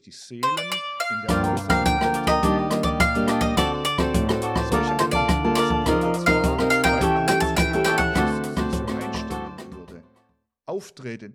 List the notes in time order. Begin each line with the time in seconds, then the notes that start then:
0.43 C5
0.57 D5
0.72 D5
1.00 F5
1.28 G2 F3 A#3 D4 F4 A#4 D5 G5, kick, cross-stick, closed hi-hat
1.43 A#4 D5 G5, closed hi-hat
1.56 muted cavaquinho stroke, closed hi-hat
1.69 F3 A#3 D4 A#4 D5 F5 G5, kick, cross-stick
1.86 D3 G5, kick, closed hi-hat
2.00 F3 A#3 D4 A#4 D5 G5, cross-stick
2.14 F4 A#4 D5 G5, closed hi-hat
2.27 A#4 D5 D#5 G5, kick, cross-stick
2.43 D#3 G3 A#3 D4 G4 D5 D#5, kick, closed hi-hat
2.57 G4 D5 D#5
2.70 G3 A#3 D4, muted cavaquinho stroke, cross-stick, closed hi-hat
2.83 G4 D5 D#5, kick
3.00 A#2 F5, kick, cross-stick, closed hi-hat
3.14 G3 A#3 D4 G4 D5 D#5, closed hi-hat
3.28 D4 G4 D5 D#5, cross-stick, closed hi-hat
3.41 G4 D5 D#5, kick, closed hi-hat
3.57 D3 C4 F#4 A4 C5 D5, kick, cross-stick, closed hi-hat
3.72 A4 C5 D5
3.85 D5, muted cavaquinho stroke, closed hi-hat
3.98 C4 F#4 A4 C5 D5, kick, cross-stick, closed hi-hat
4.14 A2, kick, closed hi-hat
4.29 C4 F#4 A4 C5 D5, cross-stick, closed hi-hat
4.42 F#4 A4 C5 D5, closed hi-hat
4.55 A4 C5 D5, kick, cross-stick
4.71 D3 A#3 F4 A4 A#4 D5 F5 A5, kick, closed hi-hat
4.87 D5 F5 A5
4.99 A#3 F4 A4 C5, muted cavaquinho stroke, cross-stick, closed hi-hat
5.11 D5 A5, kick, closed hi-hat
5.16 D5 F5
5.29 D3, kick, cross-stick, closed hi-hat
5.44 A#3 F4 A4 D5 F5 A5
5.55 A#4 D5, cross-stick, closed hi-hat
5.59 F5 A5
5.70 D5 F5 A5, kick
5.86 F3 C4 D#4 F4 A#4 D#5 F5, kick, cross-stick, closed hi-hat
6.01 D#5 F5, closed hi-hat
6.05 A#4
6.14 muted cavaquinho stroke, closed hi-hat
6.26 C4 D#4 A#4 D#5 F5, kick, cross-stick
6.31 A#4
6.43 C3, kick, closed hi-hat
6.59 C4 D#4 A#4 D#5 F5, cross-stick
6.70 F4 A#4 D#5 F5, closed hi-hat
6.74 F5
6.84 D#5 F5 G5, kick, cross-stick
6.88 A#4
7.01 E3 C#4 G4 A4 C#5 E5, kick, closed hi-hat
7.16 A4 C#5 E5
7.28 C#4 G4 A4 G5, muted cavaquinho stroke, cross-stick, closed hi-hat
7.40 C#5 E5 A5, kick
7.45 A4
7.57 E3 G5, kick, cross-stick, closed hi-hat
7.73 C#4 G4 A4 C#5 E5, closed hi-hat
7.84 G4 A4 C#5 G5, cross-stick, closed hi-hat
7.89 E5
7.98 C#5 E5 F#5, kick, closed hi-hat
8.02 A4
8.15 D3 A3 C4 F#4 A4 C5 D5, kick, cross-stick, closed hi-hat
8.32 A4 C5
8.43 muted cavaquinho stroke, closed hi-hat
8.57 A3 C4 F#4 A4 C5 D5, kick, cross-stick, closed hi-hat
8.72 A2, kick, closed hi-hat
8.88 A3 C4 F#4 A4 C5 D5, cross-stick, closed hi-hat
9.01 F#4 A4 C5 D5, closed hi-hat
9.14 A4 C5 D5, kick, cross-stick
9.30 D3 A3 C4 F#4 A4 C5 D5, kick, closed hi-hat
9.44 A4 C5 D5
9.57 A3 C4 F#4, muted cavaquinho stroke, cross-stick, closed hi-hat
9.72 A4 C5 D5, kick, closed hi-hat
9.88 A2, kick, cross-stick, closed hi-hat
10.02 A3 C4 F#4 A4 C5 D5
10.15 F#4 A4 C5 D5, cross-stick, closed hi-hat
10.29 A4 C5 D5, kick